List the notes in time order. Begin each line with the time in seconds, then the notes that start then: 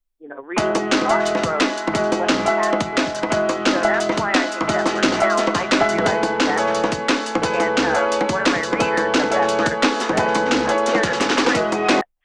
0.56 E1 G#3 E4 F#4 D#5, kick, closed hi-hat
0.75 closed hi-hat, high bongo
0.92 snare, closed hi-hat
1.01 high bongo
1.08 G#3 E4 F#4 E5, closed hi-hat
1.19 snare
1.25 closed hi-hat
1.35 snare, high bongo
1.43 kick, closed hi-hat
1.60 snare, closed hi-hat, open hi-hat, high bongo
1.77 closed hi-hat
1.87 G#1, high bongo
1.93 E1 G#3 E4 F#4 D#5, kick, closed hi-hat
2.04 closed hi-hat
2.12 closed hi-hat, high bongo
2.29 B1, snare, closed hi-hat
2.39 snare, high bongo
2.45 G#3 E4 F#4 E5, closed hi-hat
2.63 closed hi-hat
2.73 high bongo
2.80 E1, kick, closed hi-hat
2.97 snare, closed hi-hat, high bongo
3.07 kick, closed hi-hat
3.15 closed hi-hat
3.23 high bongo
3.30 E1 G#3 E4 F#4 D#5, kick, closed hi-hat
3.49 closed hi-hat, high bongo
3.66 snare, closed hi-hat
3.75 high bongo
3.82 G#3 E4 F#4 E5, closed hi-hat
3.93 snare
4.00 closed hi-hat
4.09 snare, high bongo
4.17 kick, closed hi-hat
4.35 snare, closed hi-hat, open hi-hat, high bongo
4.52 closed hi-hat
4.61 G#1, high bongo
4.67 E1 G#3 E4 F#4 D#5, kick, closed hi-hat
4.79 closed hi-hat
4.86 snare, closed hi-hat, high bongo
4.95 closed hi-hat
5.03 B1, snare, closed hi-hat
5.12 snare, closed hi-hat, high bongo
5.19 G#3 E4 F#4 E5, closed hi-hat
5.30 closed hi-hat
5.37 snare, closed hi-hat
5.46 closed hi-hat, high bongo
5.54 E1, kick, snare, closed hi-hat
5.72 snare, closed hi-hat, high bongo
5.80 G#3 E4 F#4 E5, kick, snare
5.89 B1, closed hi-hat
5.98 high bongo
6.05 F#1 A3 E4 G#4 B4, kick, closed hi-hat
6.23 closed hi-hat, high bongo
6.40 snare, closed hi-hat
6.49 high bongo
6.56 A3 E4 G#4 C#5, closed hi-hat
6.66 snare
6.74 closed hi-hat
6.83 snare, high bongo
6.92 kick, closed hi-hat
7.09 snare, closed hi-hat, open hi-hat, high bongo
7.26 closed hi-hat
7.35 A1, high bongo
7.42 F#1 A3 E4 G#4 B4, kick, closed hi-hat
7.53 closed hi-hat
7.60 closed hi-hat, high bongo
7.77 C#2, snare, closed hi-hat
7.87 snare, high bongo
7.93 A3 E4 G#4 C#5, closed hi-hat
8.12 closed hi-hat
8.21 high bongo
8.29 F#1, kick, closed hi-hat
8.46 snare, closed hi-hat, high bongo
8.55 kick, closed hi-hat
8.63 closed hi-hat
8.73 high bongo
8.79 F#1 A3 E4 G#4 B4, kick, closed hi-hat
8.97 closed hi-hat, high bongo
9.14 snare, closed hi-hat
9.24 high bongo
9.30 A3 E4 G#4 C#5, closed hi-hat
9.41 snare
9.48 closed hi-hat
9.58 snare, high bongo
9.66 kick, closed hi-hat
9.82 snare, closed hi-hat, open hi-hat, high bongo
10.00 snare, closed hi-hat
10.09 A1, high bongo
10.16 F#1 A3 E4 G#4 B4, kick, closed hi-hat
10.27 snare
10.35 closed hi-hat, high bongo
10.45 snare
10.51 C#2, snare, closed hi-hat
10.61 snare, high bongo
10.67 A3 E4 G#4 C#5, closed hi-hat
10.78 closed hi-hat
10.86 snare, closed hi-hat
10.95 closed hi-hat, high bongo
11.03 F#1, kick, snare, closed hi-hat
11.12 snare, closed hi-hat
11.20 E1, snare, closed hi-hat, high bongo
11.29 snare, closed hi-hat
11.38 snare, closed hi-hat
11.46 snare, closed hi-hat, high bongo
11.53 E1 G#3 E4 F#4 D#5 D#6, kick, closed hi-hat
11.72 closed hi-hat, high bongo
11.89 snare, closed hi-hat
11.98 high bongo